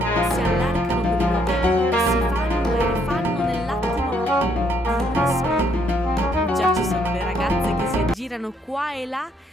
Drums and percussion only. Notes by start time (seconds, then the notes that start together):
0.01 high conga, low agogo
0.16 high conga, low agogo
0.30 high conga, low timbale
0.45 high conga, low conga, low agogo
0.60 high conga, low agogo
0.74 high conga, low agogo
0.89 high conga, low timbale, low agogo
1.04 high conga
1.19 high conga, low agogo
1.33 high conga
1.47 high conga, low timbale, low agogo
1.62 high conga, low agogo
1.76 high conga
1.91 high conga, low agogo
2.05 high conga, low timbale, low agogo
2.20 high conga
2.36 high conga, low agogo
2.50 high conga, low agogo
2.65 high conga, low timbale
2.80 high conga, low conga, low agogo
2.95 high conga, low agogo
3.11 low agogo
3.15 low conga
3.25 low timbale, low agogo
3.44 low conga
3.54 high conga, low agogo
3.68 high conga
3.83 high conga, low timbale, low agogo
3.97 high conga, low agogo
4.12 high conga
4.26 high conga, low agogo
4.41 high conga, low timbale, low agogo
4.56 high conga
4.70 high conga, low agogo
4.85 high conga, low agogo
5.00 high conga, low timbale
5.15 high conga, low conga, low agogo
5.29 high conga, low agogo
5.44 high conga, low agogo
5.59 high conga, low timbale, low agogo
5.73 high conga
5.88 high conga, low agogo
6.03 high conga
6.17 high conga, low timbale, low agogo
6.32 high conga, low agogo
6.47 high conga
6.62 high conga, low agogo
6.76 high conga, low timbale, low agogo
6.91 high conga
7.05 high conga, low agogo
7.21 high conga, low agogo
7.35 high conga, low timbale
7.50 high conga, low agogo
7.64 high conga, low agogo
7.79 low conga, low agogo
7.94 low conga, low timbale, low agogo
8.09 low conga